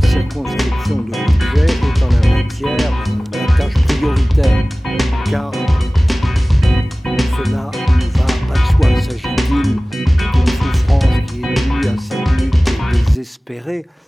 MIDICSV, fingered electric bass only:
0, 0, Header, 1, 3, 480
1, 0, Start_track
1, 0, Tempo, 548948
1, 29, Time_signature, 4, 2, 24, 8
1, 11504, End_track
2, 0, Start_track
2, 0, Title_t, "Fingered electric bass"
2, 0, Program_c, 0, 33
2, 30, Note_on_c, 0, 32, 114
2, 223, Note_off_c, 0, 32, 0
2, 508, Note_on_c, 0, 35, 101
2, 612, Note_off_c, 0, 35, 0
2, 748, Note_on_c, 0, 44, 95
2, 852, Note_off_c, 0, 44, 0
2, 1120, Note_on_c, 0, 39, 87
2, 1211, Note_off_c, 0, 39, 0
2, 1358, Note_on_c, 0, 39, 88
2, 1450, Note_off_c, 0, 39, 0
2, 1599, Note_on_c, 0, 35, 80
2, 1691, Note_off_c, 0, 35, 0
2, 1840, Note_on_c, 0, 30, 85
2, 1932, Note_off_c, 0, 30, 0
2, 1952, Note_on_c, 0, 32, 117
2, 2147, Note_off_c, 0, 32, 0
2, 2432, Note_on_c, 0, 35, 99
2, 2537, Note_off_c, 0, 35, 0
2, 2673, Note_on_c, 0, 44, 99
2, 2777, Note_off_c, 0, 44, 0
2, 3043, Note_on_c, 0, 39, 84
2, 3135, Note_off_c, 0, 39, 0
2, 3287, Note_on_c, 0, 39, 100
2, 3377, Note_off_c, 0, 39, 0
2, 3533, Note_on_c, 0, 35, 95
2, 3621, Note_off_c, 0, 35, 0
2, 3770, Note_on_c, 0, 30, 89
2, 3859, Note_off_c, 0, 30, 0
2, 3877, Note_on_c, 0, 32, 123
2, 4071, Note_off_c, 0, 32, 0
2, 4359, Note_on_c, 0, 35, 104
2, 4461, Note_off_c, 0, 35, 0
2, 4598, Note_on_c, 0, 44, 99
2, 4701, Note_off_c, 0, 44, 0
2, 4969, Note_on_c, 0, 39, 92
2, 5059, Note_off_c, 0, 39, 0
2, 5205, Note_on_c, 0, 39, 86
2, 5296, Note_off_c, 0, 39, 0
2, 5449, Note_on_c, 0, 35, 90
2, 5539, Note_off_c, 0, 35, 0
2, 5687, Note_on_c, 0, 30, 86
2, 5778, Note_off_c, 0, 30, 0
2, 5799, Note_on_c, 0, 32, 127
2, 5992, Note_off_c, 0, 32, 0
2, 6279, Note_on_c, 0, 35, 108
2, 6381, Note_off_c, 0, 35, 0
2, 6513, Note_on_c, 0, 44, 95
2, 6618, Note_off_c, 0, 44, 0
2, 6885, Note_on_c, 0, 39, 82
2, 6976, Note_off_c, 0, 39, 0
2, 7128, Note_on_c, 0, 39, 86
2, 7217, Note_off_c, 0, 39, 0
2, 7358, Note_on_c, 0, 35, 87
2, 7451, Note_off_c, 0, 35, 0
2, 7604, Note_on_c, 0, 30, 81
2, 7695, Note_off_c, 0, 30, 0
2, 7719, Note_on_c, 0, 32, 109
2, 7910, Note_off_c, 0, 32, 0
2, 8189, Note_on_c, 0, 35, 110
2, 8294, Note_off_c, 0, 35, 0
2, 8426, Note_on_c, 0, 44, 104
2, 8532, Note_off_c, 0, 44, 0
2, 8802, Note_on_c, 0, 39, 85
2, 8892, Note_off_c, 0, 39, 0
2, 9041, Note_on_c, 0, 39, 93
2, 9131, Note_off_c, 0, 39, 0
2, 9280, Note_on_c, 0, 35, 94
2, 9371, Note_off_c, 0, 35, 0
2, 9518, Note_on_c, 0, 30, 81
2, 9609, Note_off_c, 0, 30, 0
2, 9628, Note_on_c, 0, 32, 120
2, 9822, Note_off_c, 0, 32, 0
2, 10110, Note_on_c, 0, 35, 111
2, 10212, Note_off_c, 0, 35, 0
2, 10349, Note_on_c, 0, 44, 96
2, 10451, Note_off_c, 0, 44, 0
2, 10721, Note_on_c, 0, 39, 97
2, 10810, Note_off_c, 0, 39, 0
2, 10955, Note_on_c, 0, 39, 102
2, 11046, Note_off_c, 0, 39, 0
2, 11201, Note_on_c, 0, 35, 86
2, 11289, Note_off_c, 0, 35, 0
2, 11434, Note_on_c, 0, 30, 87
2, 11504, Note_off_c, 0, 30, 0
2, 11504, End_track
3, 0, Start_track
3, 0, Title_t, "Muted fingered electric bass strokes"
3, 398, Note_on_c, 9, 29, 45
3, 485, Note_off_c, 9, 29, 0
3, 1475, Note_on_c, 9, 29, 48
3, 1562, Note_off_c, 9, 29, 0
3, 2317, Note_on_c, 9, 29, 47
3, 2405, Note_off_c, 9, 29, 0
3, 3405, Note_on_c, 9, 29, 49
3, 3493, Note_off_c, 9, 29, 0
3, 4253, Note_on_c, 9, 29, 45
3, 4341, Note_off_c, 9, 29, 0
3, 5321, Note_on_c, 9, 29, 44
3, 5408, Note_off_c, 9, 29, 0
3, 6161, Note_on_c, 9, 29, 43
3, 6249, Note_off_c, 9, 29, 0
3, 7237, Note_on_c, 9, 29, 47
3, 7325, Note_off_c, 9, 29, 0
3, 8083, Note_on_c, 9, 29, 44
3, 8170, Note_off_c, 9, 29, 0
3, 9153, Note_on_c, 9, 29, 46
3, 9241, Note_off_c, 9, 29, 0
3, 9995, Note_on_c, 9, 29, 45
3, 10083, Note_off_c, 9, 29, 0
3, 11077, Note_on_c, 9, 29, 51
3, 11164, Note_off_c, 9, 29, 0
3, 11504, End_track
0, 0, End_of_file